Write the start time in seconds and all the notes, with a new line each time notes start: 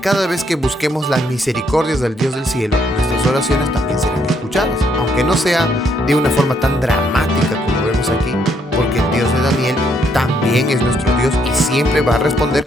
0.11 muted clean electric guitar stroke, snare, clap, closed hi-hat
0.24 G4 A4 E5
0.37 G4 A4 E5, closed hi-hat, muted conga, high conga, low conga
0.50 muted clean electric guitar stroke
0.63 G4 A4 D5, kick, closed hi-hat, muted conga, low conga
0.77 muted clean electric guitar stroke
0.89 muted clean electric guitar stroke, closed hi-hat, muted conga
1.02 G4 A4 D5
1.16 G4 A4 D5, snare, clap, closed hi-hat, muted conga
1.29 muted clean electric guitar stroke, high conga
1.42 muted clean electric guitar stroke, closed hi-hat
1.55 G4 A4 D5, low conga
1.68 muted clean electric guitar stroke, kick, closed hi-hat, muted conga, high conga
1.81 G4 A4 D5
1.94 muted clean electric guitar stroke, kick, closed hi-hat, high conga
2.07 muted clean electric guitar stroke
2.20 muted clean electric guitar stroke, snare, clap, closed hi-hat, muted conga
2.33 G4 A4 E5
2.46 G4 A4 E5, kick, closed hi-hat, muted conga, high conga, low conga
2.59 muted clean electric guitar stroke
2.72 B1 D#3 A3 B3 D#4 F#4 A4 D#5, kick, crash
2.98 B1 F#4 A4 D#5, kick, closed hi-hat
3.11 B3 D#4 F#4 A4 D#5
3.24 snare, clap, closed hi-hat
3.37 F#4 A4 D#5
3.50 A1 B3 D#4 F#4 A4 D#5, kick, closed hi-hat
3.64 muted clean electric guitar stroke
3.77 muted clean electric guitar stroke, kick, closed hi-hat
3.90 B1, muted clean electric guitar stroke
4.03 F#4 A4 D#5, kick, closed hi-hat
4.16 D2, muted clean electric guitar stroke, closed hi-hat
4.29 snare, clap, closed hi-hat
4.42 muted clean electric guitar stroke
4.54 F#1 B3 D#4 F#4 A4 D#5, closed hi-hat
4.68 muted clean electric guitar stroke
4.81 B1 F#4 A4 D#5, kick, closed hi-hat
4.93 B3 D#4 F#4 A4 D#5
5.07 B1 F#4 A4 D#5, closed hi-hat
5.20 F#4 A4 D#5
5.33 muted clean electric guitar stroke, snare, clap, closed hi-hat
5.46 F#4 A4 D#5
5.59 A1 B3 D#4 F#4 A4 D#5, closed hi-hat
5.72 muted clean electric guitar stroke
5.85 muted clean electric guitar stroke, kick, closed hi-hat
5.98 B1, muted clean electric guitar stroke
6.11 F#4 A4 D#5, closed hi-hat
6.24 D2 B3 D#4 F#4 A4 D#5, muted clean electric guitar stroke, closed hi-hat
6.37 snare, clap, closed hi-hat
6.50 muted clean electric guitar stroke
6.63 B1 F#4 A4 D#5, kick, closed hi-hat
6.76 muted clean electric guitar stroke
6.89 E2 D3 G3 A3 E4 F#4 G4 A4 D5 F#5, kick, closed hi-hat
7.16 E2 G4 A4 D5, kick, closed hi-hat
7.28 A3 E4 F#4 G4 A4 D5 E5
7.42 snare, clap, closed hi-hat
7.55 G4 A4 D5
7.67 D2 A3 E4 F#4 G4 A4 D5, kick, closed hi-hat
7.74 B4
7.81 muted clean electric guitar stroke
7.94 muted clean electric guitar stroke, kick, closed hi-hat
8.07 E2 G4 A4 D5
8.20 muted clean electric guitar stroke, kick, closed hi-hat
8.33 G2, muted clean electric guitar stroke
8.46 snare, clap, closed hi-hat
8.59 muted clean electric guitar stroke
8.72 B1 A3 E4 F#4 G4 A4 D5, closed hi-hat
8.85 muted clean electric guitar stroke
8.98 E2 B3 G4 A4 D5, kick, closed hi-hat
9.11 A3 E4 F#4 G4 C5
9.18 D5
9.24 E2 G4 A4 D5, closed hi-hat
9.37 G4 A4 D5
9.51 muted clean electric guitar stroke, snare, clap, closed hi-hat
9.63 G4 A4 D5, closed hi-hat
9.76 D2 A3 E4 F#4 G4 A4 B4 D5, open hi-hat
9.90 muted clean electric guitar stroke
10.03 muted clean electric guitar stroke, kick, snare
10.16 E2, muted clean electric guitar stroke
10.29 G4 A4 D5, high tom
10.41 G2 A3 E4 F#4 G4 D5, muted clean electric guitar stroke, high tom
10.55 D6, mid tom
10.68 B5, muted clean electric guitar stroke
10.80 F#1 G4 A4 D5 A5, floor tom
10.94 G5, muted clean electric guitar stroke, floor tom
11.06 B1 D#3 A3 B3 D#4 F#4 A4 D#5, kick, closed hi-hat
11.33 B1 F#4 A4 D#5, kick, closed hi-hat
11.46 B3 D#4 F#4 A4 B4 D#5
11.59 snare, clap, closed hi-hat, muted conga
11.72 F#4 A4 D#5, closed hi-hat, high conga
11.85 A1 B3 D#4 F#4 A4 D#5 F#5, kick, closed hi-hat, muted conga
11.98 muted clean electric guitar stroke, low conga
12.11 muted clean electric guitar stroke, kick, closed hi-hat, muted conga, high conga
12.24 B1, muted clean electric guitar stroke
12.37 F#4 A4 D#5, kick, closed hi-hat, muted conga, high conga
12.51 D2, muted clean electric guitar stroke, closed hi-hat